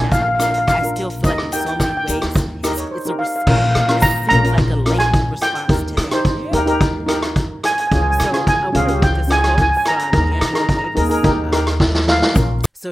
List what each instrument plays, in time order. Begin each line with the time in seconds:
Already playing: steel pan D4 F4 A#4 G#5
0.00 upright bass A#1
0.11 steel pan F5, kick, closed hi-hat, shaker
0.22 steel pan F5
0.28 steel pan F5
0.35 steel pan F5
0.39 steel pan D4 F4 A#4 F5, cross-stick, closed hi-hat, shaker
0.51 steel pan F5, closed hi-hat
0.58 steel pan F5
0.67 steel pan F5, kick, cross-stick, closed hi-hat, shaker
0.81 steel pan D4 F4 A#4
0.96 closed hi-hat
1.10 closed hi-hat, shaker
1.24 upright bass D#2, steel pan D#4 G4 A#4 D#5, kick, closed hi-hat, shaker
1.38 cross-stick
1.52 steel pan D#4 G4 A#4 G5, closed hi-hat, shaker
1.61 steel pan G5
1.66 steel pan G5, closed hi-hat, shaker
1.76 steel pan G5, kick, cross-stick, closed hi-hat
1.81 steel pan G5, shaker
1.90 steel pan G5
1.97 steel pan G5
2.07 upright bass D#2, steel pan D#4 G4 A#4, closed hi-hat, shaker
2.22 upright bass D#2, cross-stick, closed hi-hat, shaker
2.35 kick, closed hi-hat, shaker
2.63 steel pan D#4 G4 A#4 D#5, cross-stick, closed hi-hat, shaker
2.77 steel pan C#5, closed hi-hat, shaker
2.91 steel pan C5
3.06 steel pan D#4 G4 A#4
3.19 steel pan F5
3.27 steel pan F5
3.36 steel pan F5
3.42 steel pan F5
3.47 upright bass A#1, steel pan C#4 F4 A#4 F5, kick, crash
3.58 steel pan F5
3.64 steel pan F5
3.71 steel pan F5, cross-stick, closed hi-hat
3.75 upright bass A#2
3.80 steel pan F5
3.87 steel pan C#4 F4 A#4 F5, cross-stick, closed hi-hat
4.02 steel pan A#5, kick, closed hi-hat
4.29 upright bass A#1, steel pan C#4 F4 A#5, closed hi-hat
4.33 steel pan A#4
4.43 steel pan C#4 F4 A#4, closed hi-hat
4.58 kick, closed hi-hat
4.86 steel pan C#4 F4 A#4, cross-stick, closed hi-hat
4.99 steel pan G#5, cross-stick, closed hi-hat
5.13 kick, closed hi-hat
5.41 steel pan G5, cross-stick, closed hi-hat
5.55 closed hi-hat
5.68 upright bass D#2, steel pan D#4 G4 A#4, kick, closed hi-hat
5.97 upright bass D#3, cross-stick, closed hi-hat
6.11 steel pan D#4 G4 C5, cross-stick, closed hi-hat
6.25 kick, closed hi-hat
6.52 upright bass D#2, steel pan D#4 G4 A#4, closed hi-hat
6.66 steel pan D#4 G4 A#4, closed hi-hat
6.81 kick, closed hi-hat
7.06 steel pan D#4 G4 A#4, cross-stick, closed hi-hat
7.22 cross-stick, closed hi-hat
7.36 kick, closed hi-hat
7.63 steel pan G#5, cross-stick, closed hi-hat
7.73 steel pan G#5
7.78 steel pan G#5, closed hi-hat
7.87 steel pan G#5
7.91 upright bass C#2, steel pan C#4 F4 G#4 G#5, kick, closed hi-hat
8.02 steel pan G#5
8.10 steel pan G#5
8.18 upright bass C#3, steel pan G#5, cross-stick, closed hi-hat
8.25 steel pan G#5
8.32 steel pan C#4 F4 G#4 G#5, cross-stick, closed hi-hat
8.47 steel pan G#5, kick, closed hi-hat
8.73 upright bass C#2, steel pan C#4 F4 G#4 F5, closed hi-hat
8.87 steel pan C#4 F4 G4, closed hi-hat
9.02 steel pan G5, kick, closed hi-hat
9.28 steel pan C#4 F4 G#4, cross-stick, closed hi-hat
9.32 steel pan G#5
9.41 steel pan G#5, cross-stick, closed hi-hat
9.47 steel pan G#5
9.54 steel pan G#5, kick, closed hi-hat
9.62 steel pan G#5
9.70 steel pan G#5
9.77 steel pan G#5
9.85 steel pan A#5, cross-stick, closed hi-hat
9.99 steel pan A#5, closed hi-hat
10.10 upright bass D#2, steel pan D#4 G#4 A#4 A#5, kick, closed hi-hat
10.18 steel pan A#5
10.24 steel pan A#5
10.32 steel pan A#5
10.39 upright bass D#3, steel pan A#5, cross-stick, closed hi-hat
10.46 steel pan A#5
10.54 steel pan D#4 G#4 A#4 A#5, cross-stick, closed hi-hat
10.62 steel pan A#5
10.69 steel pan A#5, kick, closed hi-hat
10.77 steel pan A#5
10.84 steel pan A#5
10.95 upright bass D#2, steel pan D#4 G#4 A#4, closed hi-hat
11.09 steel pan D#4 G#4 A#4, closed hi-hat
11.23 upright bass D#2, steel pan D#4 G4 A#4, kick, closed hi-hat
11.52 steel pan D#4 G4 A#4, cross-stick, closed hi-hat
11.67 cross-stick, closed hi-hat
11.80 kick, snare
11.94 snare
12.08 steel pan F5, snare
12.22 snare
12.35 upright bass A#1, steel pan C#4 F4 A#4, kick, closed hi-hat, shaker